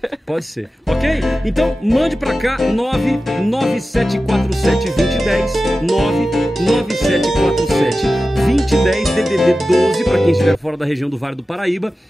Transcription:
0.87 1.69 F1 medium
0.87 1.08 F3 soft
0.87 1.08 C4 medium
0.87 1.09 E4 soft
0.87 1.09 A4 soft
1.21 1.33 F3 medium
1.21 1.33 C4 medium
1.21 1.33 E4 medium
1.21 1.33 A4 medium
1.56 1.67 F3 medium
1.56 1.67 C4 medium
1.56 1.67 E4 medium
1.56 1.68 A4 medium
1.89 2.71 F1 medium
1.89 2.11 F3 soft
1.89 2.11 C4 soft
1.89 2.11 D#4 soft
1.89 2.12 A4 soft
2.25 2.36 F3 medium
2.25 2.36 C4 medium
2.25 2.36 D#4 medium
2.25 2.36 A4 medium
2.58 2.69 F3 medium
2.58 2.69 C4 medium
2.58 2.70 D#4 medium
2.58 2.70 A4 medium
2.93 3.74 A#1 medium
2.93 3.13 D3 soft
2.93 3.14 F3 medium
2.93 3.14 A#3 medium
2.93 3.14 D4 medium
2.93 3.14 A4 medium
3.26 3.37 D3 medium
3.26 3.37 F3 medium
3.26 3.38 A#3 medium
3.26 3.38 D4 medium
3.26 3.38 A4 medium
3.60 3.71 D3 medium
3.60 3.72 F3 medium
3.60 3.72 A#3 medium
3.60 3.72 D4 medium
3.60 3.72 A4 medium
3.94 4.76 C2 medium
3.94 4.15 C3 medium
3.94 4.15 G3 medium
3.94 4.16 A#3 medium
3.94 4.16 E4 medium
3.94 4.16 G4 medium
4.28 4.40 C3 medium
4.28 4.40 G3 medium
4.28 4.40 A#3 medium
4.28 4.40 E4 medium
4.28 4.40 G4 medium
4.52 4.64 G4 medium
4.63 4.74 C3 medium
4.63 4.74 G3 medium
4.63 4.74 A#3 medium
4.63 4.74 E4 medium
4.63 4.74 G4 medium
4.63 4.85 A#4 medium
4.86 4.97 C5 medium
4.96 5.78 F1 medium
4.96 5.17 F3 soft
4.96 5.18 C4 medium
4.96 5.18 E4 medium
4.96 5.18 A4 medium
4.96 5.19 D5 medium
5.20 5.54 C5 medium
5.31 5.42 F3 medium
5.31 5.42 C4 medium
5.31 5.42 E4 medium
5.31 5.42 A4 medium
5.54 5.65 A4 medium
5.64 5.76 F3 medium
5.64 5.76 C4 medium
5.64 5.76 E4 medium
5.64 5.76 A4 medium
5.64 5.72 A4 medium
5.89 6.57 A#4 medium
5.98 6.80 A#1 medium
5.98 6.19 D3 medium
5.98 6.19 F3 medium
5.98 6.19 A#3 medium
5.98 6.20 D4 medium
5.98 6.20 A4 medium
6.32 6.43 D3 medium
6.32 6.44 F3 medium
6.32 6.44 A#3 medium
6.32 6.44 D4 medium
6.32 6.44 A4 medium
6.56 6.68 G4 medium
6.66 6.77 D3 medium
6.66 6.78 F3 medium
6.66 6.78 A#3 medium
6.66 6.78 D4 medium
6.66 6.78 A4 medium
6.66 6.74 A#4 medium
6.90 7.02 C5 medium
7.00 7.28 G1 medium
7.00 7.21 D3 medium
7.00 7.22 F3 medium
7.00 7.22 A#3 medium
7.00 7.22 D4 medium
7.00 7.22 G4 medium
7.04 7.23 D5 medium
7.23 7.56 A#4 medium
7.34 7.63 A1 medium
7.34 7.46 D3 medium
7.34 7.46 F3 medium
7.34 7.46 A#3 medium
7.34 7.47 D4 medium
7.34 7.47 G4 medium
7.58 7.63 A#4 medium
7.68 7.97 A#1 medium
7.68 7.80 D3 medium
7.68 7.80 F3 medium
7.68 7.80 A#3 medium
7.68 7.80 D4 medium
7.68 7.80 G4 medium
7.68 7.89 A4 medium
7.92 8.57 G4 medium
8.03 8.84 C2 medium
8.03 8.24 C3 medium
8.03 8.24 G3 soft
8.03 8.24 A#3 medium
8.03 8.24 E4 medium
8.03 8.24 G4 medium
8.36 8.47 C3 medium
8.36 8.48 G3 medium
8.36 8.48 A#3 medium
8.36 8.48 E4 medium
8.36 8.48 G4 medium
8.58 8.63 G4 medium
8.70 8.81 C3 medium
8.70 8.82 G3 medium
8.70 8.82 A#3 medium
8.70 8.82 E4 medium
8.70 8.82 G4 medium
8.70 8.90 A#4 medium
8.92 9.05 C5 medium
9.04 9.85 F2 medium
9.04 9.25 F3 medium
9.04 9.25 C4 medium
9.04 9.26 E4 medium
9.04 9.26 A4 medium
9.04 9.26 D5 medium
9.26 9.57 C5 medium
9.37 9.49 F3 medium
9.37 9.49 C4 medium
9.37 9.49 E4 medium
9.37 9.49 A4 medium
9.60 9.72 A4 medium
9.71 9.82 F3 medium
9.71 9.83 C4 medium
9.71 9.83 E4 medium
9.71 9.83 A4 medium
9.71 9.93 A4 medium
9.94 10.55 B4 medium
10.05 10.55 G2 medium
10.05 10.26 D3 medium
10.05 10.27 F3 medium
10.05 10.27 B3 medium
10.05 10.27 D4 medium
10.05 10.27 G4 medium
10.39 10.50 D3 medium
10.39 10.51 F3 medium
10.39 10.51 B3 medium
10.39 10.51 D4 medium
10.39 10.51 G4 medium

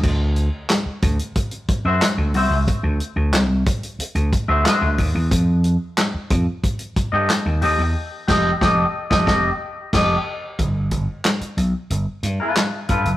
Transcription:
0.03 0.48 D2 medium
0.03 kick loud
0.03 crash medium
0.36 closed hi-hat medium
0.69 snare loud
0.69 clap medium
0.69 closed hi-hat medium
0.86 muted slap bass stroke medium
1.02 1.17 D2 medium
1.02 kick loud
1.02 closed hi-hat medium
1.19 closed hi-hat medium
1.35 kick loud
1.35 closed hi-hat medium
1.51 closed hi-hat medium
1.68 muted slap bass stroke soft
1.68 kick loud
1.68 closed hi-hat medium
1.85 2.00 F#2 medium
1.85 2.05 F#4 medium
1.85 2.04 C5 medium
1.85 2.04 E5 medium
2.02 snare loud
2.02 clap medium
2.02 closed hi-hat loud
2.18 2.32 D2 medium
2.34 2.49 C2 loud
2.34 2.53 F#4 medium
2.34 2.54 C5 medium
2.34 2.54 E5 loud
2.34 open hi-hat medium
2.51 2.65 C#2 medium
2.68 kick loud
2.68 closed hi-hat loud
2.83 2.98 D2 loud
3.00 closed hi-hat medium
3.16 3.31 D2 medium
3.32 3.62 C2 medium
3.32 snare loud
3.32 clap medium
3.32 closed hi-hat medium
3.66 kick loud
3.66 closed hi-hat medium
3.83 closed hi-hat medium
3.99 muted slap bass stroke soft
3.99 closed hi-hat loud
4.15 4.30 D2 medium
4.15 closed hi-hat medium
4.33 kick medium
4.33 closed hi-hat medium
4.48 4.63 D2 medium
4.48 4.63 F#4 medium
4.48 4.65 C5 medium
4.48 4.65 E5 loud
4.64 4.85 F#4 medium
4.64 4.86 C5 medium
4.64 4.86 E5 medium
4.64 snare loud
4.64 clap medium
4.64 closed hi-hat medium
4.81 4.98 D2 medium
4.98 5.13 D#2 medium
4.98 kick loud
4.98 open hi-hat medium
5.15 5.31 E2 loud
5.31 5.75 F2 loud
5.31 kick loud
5.31 closed hi-hat loud
5.64 closed hi-hat medium
5.97 snare loud
5.97 clap medium
5.97 closed hi-hat medium
6.14 muted slap bass stroke soft
6.30 6.45 F2 medium
6.30 kick loud
6.30 closed hi-hat medium
6.64 kick loud
6.64 closed hi-hat medium
6.79 closed hi-hat medium
6.96 muted slap bass stroke soft
6.96 kick loud
6.96 closed hi-hat medium
7.12 7.27 G2 medium
7.12 7.32 G4 medium
7.12 7.31 A4 medium
7.12 7.31 D#5 medium
7.29 snare loud
7.29 clap medium
7.29 closed hi-hat loud
7.46 7.60 D#2 medium
7.62 7.77 D#2 medium
7.62 7.80 G4 medium
7.62 7.81 A4 medium
7.62 7.81 D#5 medium
7.62 open hi-hat medium
7.78 7.93 E2 medium
8.28 8.51 F1 loud
8.28 8.50 G4 loud
8.28 8.51 A4 loud
8.28 8.51 D#5 loud
8.28 kick loud
8.28 snare loud
8.28 crash medium
8.61 8.84 F1 loud
8.61 8.83 G4 loud
8.61 8.84 A4 loud
8.61 8.85 D#5 loud
8.61 kick loud
8.61 snare loud
9.10 9.25 F1 medium
9.10 9.26 G4 medium
9.10 9.25 A4 loud
9.10 9.24 D#5 loud
9.10 kick loud
9.10 snare loud
9.26 9.49 F1 loud
9.26 9.50 G4 loud
9.26 9.50 A4 medium
9.26 9.49 D#5 medium
9.26 kick loud
9.26 snare loud
9.93 10.15 F1 loud
9.93 10.15 G4 loud
9.93 10.16 A4 medium
9.93 10.16 D#5 medium
9.93 kick loud
9.93 snare loud
9.93 crash medium
10.59 10.88 G1 medium
10.59 kick medium
10.59 closed hi-hat loud
10.91 11.06 G1 medium
10.91 kick medium
10.91 closed hi-hat medium
11.24 snare loud
11.24 clap medium
11.24 closed hi-hat loud
11.41 muted slap bass stroke soft
11.41 closed hi-hat soft
11.57 11.72 B1 medium
11.57 closed hi-hat medium
11.90 12.05 G1 loud
11.90 closed hi-hat medium
12.23 12.38 G2 loud
12.23 closed hi-hat medium
12.40 12.61 F4 medium
12.40 12.61 A4 medium
12.40 12.60 B4 medium
12.56 snare loud
12.56 clap medium
12.56 closed hi-hat loud
12.89 13.04 G2 medium
12.89 13.08 F4 medium
12.89 13.08 A4 medium
12.89 13.09 B4 medium
12.89 kick medium
12.89 closed hi-hat medium
13.05 13.16 F#1 medium
13.05 closed hi-hat medium

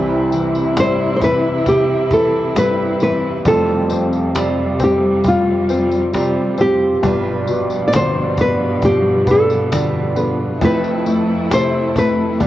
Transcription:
0.00 3.42 C2 medium
0.00 0.76 C3 medium
0.00 3.42 C3 medium
0.00 0.77 E3 medium
0.00 0.76 G3 medium
0.00 0.77 C4 medium
0.00 3.42 C4 medium
0.00 0.76 E4 medium
0.00 3.42 E4 medium
0.00 0.82 G4 medium
0.00 0.77 B4 medium
0.32 1.21 E3 medium
0.32 cajon slap soft
0.32 tambourine medium
0.55 tambourine soft
0.76 2.52 G2 soft
0.76 2.12 G3 medium
0.76 2.11 C4 medium
0.76 2.10 E4 medium
0.76 1.15 C5 loud
0.76 cajon slap loud
0.76 tambourine medium
1.16 1.22 C5 medium
1.21 2.11 E3 medium
1.21 1.69 B4 medium
1.21 cajon bass medium
1.21 tambourine soft
1.66 3.42 C3 soft
1.66 2.13 G4 medium
1.66 cajon bass medium
1.66 cajon slap soft
1.66 tambourine soft
2.10 3.00 E3 medium
2.10 2.54 G3 soft
2.10 2.55 C4 soft
2.10 2.56 E4 soft
2.10 2.58 A4 medium
2.10 2.55 B4 medium
2.10 cajon bass medium
2.10 tambourine soft
2.55 3.43 G2 medium
2.55 3.00 G3 medium
2.55 3.01 C4 medium
2.55 3.00 E4 medium
2.55 2.99 B4 medium
2.55 cajon slap loud
2.55 tambourine medium
3.00 3.44 E3 medium
3.00 3.45 G3 soft
3.00 3.45 C4 medium
3.00 3.46 E4 medium
3.00 3.45 B4 medium
3.00 3.43 B4 loud
3.00 cajon slap soft
3.00 tambourine medium
3.45 7.00 F1 medium
3.45 7.00 F2 medium
3.45 7.00 C3 medium
3.45 4.38 F3 medium
3.45 7.00 G3 medium
3.45 4.34 G3 medium
3.45 4.35 C4 medium
3.45 4.36 F4 medium
3.45 4.77 A4 medium
3.45 4.36 C5 medium
3.45 cajon bass loud
3.45 tambourine medium
3.90 4.78 C4 medium
3.90 cajon slap soft
3.90 tambourine medium
4.13 tambourine soft
4.35 6.10 C3 soft
4.35 5.73 G3 medium
4.35 5.70 C4 medium
4.35 5.70 F4 medium
4.35 5.68 C5 medium
4.35 cajon slap loud
4.35 tambourine medium
4.79 5.68 C4 medium
4.79 cajon bass medium
4.79 tambourine medium
4.84 5.28 G4 medium
5.24 6.99 G3 medium
5.24 cajon bass medium
5.24 cajon slap soft
5.24 tambourine soft
5.28 6.64 F4 medium
5.69 6.57 C4 medium
5.69 6.13 C4 soft
5.69 6.14 F4 soft
5.69 6.14 C5 medium
5.69 cajon slap soft
5.69 tambourine soft
5.91 tambourine soft
6.13 7.01 C3 medium
6.13 6.58 G3 medium
6.13 6.59 C4 medium
6.13 6.59 F4 medium
6.13 6.58 C5 medium
6.13 cajon slap loud
6.13 tambourine medium
6.58 7.02 C4 medium
6.58 7.04 C4 soft
6.58 7.04 F4 soft
6.58 7.87 G4 loud
6.58 7.04 C5 medium
6.58 cajon slap soft
6.58 tambourine medium
7.03 10.57 G1 medium
7.03 10.58 G2 medium
7.03 10.58 B2 medium
7.03 10.58 F3 medium
7.03 7.92 G3 medium
7.03 7.93 D4 medium
7.03 7.94 F4 medium
7.03 7.94 B4 medium
7.03 cajon bass loud
7.03 tambourine soft
7.47 9.24 B2 medium
7.47 cajon slap soft
7.47 tambourine medium
7.70 tambourine soft
7.88 7.94 D5 medium
7.93 9.68 D3 soft
7.93 9.27 G3 medium
7.93 9.28 D4 medium
7.93 9.27 F4 medium
7.93 8.36 C5 loud
7.93 cajon slap loud
7.93 tambourine medium
8.37 9.26 B3 medium
8.37 8.81 B4 medium
8.37 cajon bass medium
8.37 tambourine soft
8.82 10.58 F3 medium
8.82 9.30 G4 loud
8.82 cajon bass medium
8.82 cajon slap soft
8.82 tambourine soft
9.27 10.14 B3 medium
9.27 9.72 D4 soft
9.27 9.72 F4 soft
9.27 10.23 A4 medium
9.27 9.72 B4 soft
9.27 cajon bass medium
9.27 tambourine soft
9.50 tambourine soft
9.72 10.59 D3 medium
9.72 10.17 G3 medium
9.72 10.17 D4 medium
9.72 10.16 F4 medium
9.72 10.15 B4 medium
9.72 cajon slap loud
9.72 tambourine medium
10.16 10.60 B3 medium
10.16 10.61 D4 soft
10.16 10.62 F4 medium
10.16 10.61 B4 soft
10.16 cajon slap soft
10.16 tambourine medium
10.23 10.67 G4 medium
10.61 12.37 F1 medium
10.61 12.37 F2 medium
10.61 12.39 F2 medium
10.61 11.55 F3 medium
10.61 12.39 A3 medium
10.61 11.49 A3 medium
10.61 11.50 C4 medium
10.61 12.39 E4 medium
10.61 11.51 E4 medium
10.61 11.51 A4 medium
10.61 11.53 B4 medium
10.61 cajon bass medium
10.61 tambourine soft
10.84 tambourine soft
11.06 11.94 A3 medium
11.06 cajon slap soft
11.06 tambourine medium
11.50 12.38 C3 medium
11.50 12.40 A3 medium
11.50 12.40 C4 medium
11.50 12.41 E4 medium
11.50 12.41 A4 medium
11.50 11.98 C5 medium
11.50 cajon slap loud
11.50 tambourine medium
11.96 12.39 A3 medium
11.96 12.46 B4 medium
11.96 cajon bass medium
11.96 tambourine soft
12.40 12.46 G1 medium
12.40 12.46 G2 medium
12.40 12.46 F3 medium
12.40 12.46 G3 medium
12.40 12.46 B3 medium
12.40 12.46 D4 medium
12.40 12.46 F4 medium
12.40 12.46 B4 medium
12.40 cajon bass medium
12.40 cajon slap soft
12.40 tambourine soft

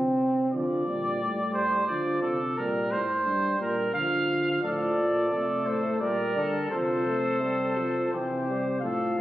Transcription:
0.00 0.51 C3 medium
0.00 0.53 C4 medium
0.53 0.86 D3 medium
0.53 0.86 F3 medium
0.53 1.50 D5 medium
0.86 1.23 A#2 medium
0.86 1.86 G3 medium
1.21 1.88 A2 medium
1.53 1.87 C5 medium
1.87 2.24 D3 medium
1.87 2.40 F3 medium
1.87 2.21 D5 medium
2.22 2.56 C3 medium
2.22 2.59 A4 medium
2.57 2.92 A#2 medium
2.57 3.00 G3 medium
2.57 2.93 A#4 medium
2.91 3.24 A2 medium
2.91 3.60 C5 medium
3.25 3.59 G2 medium
3.25 3.90 G3 medium
3.60 3.95 A#2 medium
3.60 3.94 A#4 medium
3.94 4.62 D3 medium
3.94 4.63 F3 medium
3.94 4.62 F5 medium
4.62 4.95 A2 medium
4.62 5.29 F3 medium
4.62 5.29 A4 medium
4.62 5.67 D5 medium
4.97 5.30 A#2 medium
5.31 5.65 C3 medium
5.31 6.04 A3 medium
5.31 6.00 A4 medium
5.66 6.00 A2 medium
5.66 5.99 C5 medium
6.00 6.35 A#2 medium
6.00 6.71 G3 medium
6.00 6.70 A#4 medium
6.00 6.35 D5 medium
6.35 6.70 D3 medium
6.35 6.70 A4 medium
6.71 7.94 C3 medium
6.71 7.06 F3 medium
6.71 8.16 A4 medium
6.71 8.10 C5 medium
7.07 7.44 A3 medium
7.43 7.79 G3 medium
7.78 8.12 F3 medium
8.11 8.81 C3 medium
8.11 8.47 E3 medium
8.11 8.67 G4 medium
8.11 8.80 C5 medium
8.48 8.82 G3 medium
8.81 9.15 A2 medium
8.81 9.21 F3 medium
8.81 9.16 A4 medium
8.81 9.21 F5 medium
9.17 9.21 A2 medium

